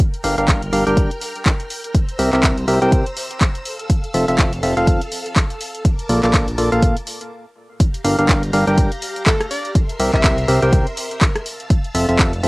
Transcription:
0.00 A#4 G5 F6, kick, closed hi-hat
0.14 closed hi-hat
0.24 G1 G3 D4 G4 A#4 F5, open hi-hat
0.38 G1 G3 D4 G4 A#4 F5, closed hi-hat
0.48 kick, clap, closed hi-hat
0.62 closed hi-hat
0.73 G1 G3 D4 G4 A#4 F5, open hi-hat
0.87 G1 G3 D4 G4 A#4 G5, closed hi-hat
0.97 kick, closed hi-hat
1.11 closed hi-hat
1.21 open hi-hat
1.36 closed hi-hat
1.46 kick, clap, closed hi-hat
1.60 closed hi-hat
1.70 open hi-hat
1.84 closed hi-hat
1.95 C5 A#5 E6, kick, closed hi-hat
2.09 closed hi-hat
2.19 C2 C3 C4 G4 A#4 E5, open hi-hat
2.33 C2 C3 C4 G4 A#4 E5, clap, closed hi-hat
2.43 kick, clap, closed hi-hat
2.58 closed hi-hat
2.68 C2 C3 C4 G4 A#4 E5, open hi-hat
2.82 C2 C3 C4 G4 A#4 G5, closed hi-hat
2.92 kick, closed hi-hat
3.06 closed hi-hat
3.17 open hi-hat
3.31 closed hi-hat
3.41 kick, clap, closed hi-hat
3.55 closed hi-hat
3.65 A4 F5, open hi-hat
3.79 closed hi-hat
3.90 kick, closed hi-hat
4.04 closed hi-hat
4.14 F1 F3 C4 F4 A4 E5, open hi-hat
4.28 F1 F3 C4 F4 A4 E5, closed hi-hat
4.39 kick, clap, closed hi-hat
4.53 closed hi-hat
4.63 F1 F3 C4 F4 A4 E5, open hi-hat
4.77 F1 F3 C4 F4 A4 F5, closed hi-hat
4.87 kick, closed hi-hat
5.01 closed hi-hat
5.12 open hi-hat
5.26 closed hi-hat
5.36 kick, clap, closed hi-hat
5.50 closed hi-hat
5.61 open hi-hat
5.75 closed hi-hat
5.85 A#4 A5 D6, kick, closed hi-hat
5.99 closed hi-hat
6.09 A#1 A#2 A#3 F4 A4 D5, open hi-hat
6.23 A#1 A#2 A#3 F4 A4 D5, clap, closed hi-hat
6.34 kick, clap, closed hi-hat
6.48 closed hi-hat
6.58 A#1 A#2 A#3 F4 A4 D5, open hi-hat
6.72 A#1 A#2 A#3 F4 A4 F5, closed hi-hat
6.83 kick, closed hi-hat
6.97 closed hi-hat
7.07 open hi-hat
7.21 closed hi-hat
7.80 G4 F5 A#5, kick, closed hi-hat
7.94 closed hi-hat
8.04 G1 G3 D4 G4 A#4 F5, open hi-hat
8.19 G1 G3 D4 G4 A#4 F5, closed hi-hat
8.29 kick, clap, closed hi-hat
8.43 closed hi-hat
8.53 G1 G3 D4 G4 A#4 F5, open hi-hat
8.67 G1 G3 D4 G4 A#4 G5, closed hi-hat
8.78 kick, closed hi-hat
8.92 closed hi-hat
9.02 open hi-hat
9.16 closed hi-hat
9.26 A4, kick, clap, closed hi-hat
9.40 cross-stick, closed hi-hat
9.51 D5, open hi-hat
9.65 closed hi-hat
9.75 A#4 E5 C6, kick, closed hi-hat
9.89 closed hi-hat
10.00 C2 C3 C4 G4 A#4 E5, open hi-hat
10.14 C2 C3 C4 G4 A#4 E5, kick, clap, closed hi-hat
10.24 kick, clap, closed hi-hat
10.38 closed hi-hat
10.48 C2 C3 C4 G4 A#4 E5, open hi-hat
10.62 C2 C3 C4 G4 A#4 G5, closed hi-hat
10.73 kick, closed hi-hat
10.87 closed hi-hat
10.97 open hi-hat
11.11 closed hi-hat
11.21 kick, clap, closed hi-hat
11.36 cross-stick, closed hi-hat
11.46 F5 A5 E6, open hi-hat
11.60 closed hi-hat
11.70 kick, closed hi-hat
11.84 closed hi-hat
11.95 F1 F3 C4 F4 A4 E5, open hi-hat
12.09 F1 F3 C4 F4 A4 E5, closed hi-hat
12.19 kick, clap, closed hi-hat
12.33 closed hi-hat
12.43 F1 F3 C4 F4 A4 E5, open hi-hat

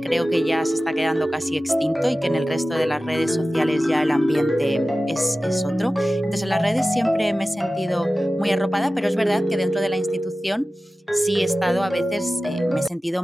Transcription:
Already playing: B2 C#4
0.07 B3 G#4 B4
0.21 E4 G#4
0.34 C#4 E4 A4
0.42 E4 A4
0.49 E4 A4
0.56 A4
0.63 E4 A4
0.71 A4
0.79 A4
0.86 C#4 A4
0.93 A4
0.99 A4
1.06 A4
1.16 F#2 F#4 A4
1.42 C#4
1.69 C#4 E4 C#5 E5
1.95 C#3 B4 D5
2.22 B3 G#4 C#5
2.49 B3 E4
2.75 A2 G4 B4
3.02 B3
3.15 E4 G4
3.28 E3 F#4 A4
3.55 B3 E4 G4
3.62 E4 G4
3.69 E4 G4
3.76 E4 G4
3.81 C#4 G4
3.86 E4
3.91 E4 G4
3.98 E4 G4
4.06 B3 E4 G4
4.14 E4 G4
4.21 E4 G4
4.28 G4
4.35 A#2 F4 A#4
4.49 G#4 B4
4.63 G#3 A#4 C#5
4.75 B4 D#5
4.89 G#3 C#4 C#5 F5
5.16 A#2 B4 D#5
5.43 F#3 F#4 C#5
5.69 F#3 D#4
5.96 A#2 G#4 C#5
6.23 G#3
6.51 E3 E5 G#5
6.78 G#3 D#5 F#5
7.05 E4 C#5 E5
7.33 G#3
7.60 D#3 C#5 F5
7.88 F#3 B4 D#5
8.03 G#4 B4
8.16 C#4 A#4 C#5
8.45 F#3 F#4 A#4
8.72 C#4
9.01 F#3 G#4 B4
9.17 F4 G#4
9.26 D#3 F#3 C#4
9.31 F#4 A#4
9.39 F#4 A#4
9.47 F#4 A#4
9.55 F#4 A#4
9.62 F#4 A#4
9.71 F#4 A#4
9.78 F#4 A#4
9.87 F#4 A#4
9.94 F#4 A#4
10.01 F#4 A#4
10.09 F#4 A#4
11.08 G#2 G#4
11.35 F3 A#4
11.50 C#5
11.64 B3 B4
11.90 F4 C#5
12.18 B3
12.44 F3 D#5
12.59 B4
12.71 C#3 C#5

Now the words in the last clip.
creo que ya se está quedando casi extinto y que en el resto de las redes sociales ya el ambiente es, otro. Entonces, en las redes siempre me he sentido muy arropada, pero es verdad que dentro de la institución sí he estado a veces, eh, me he sentido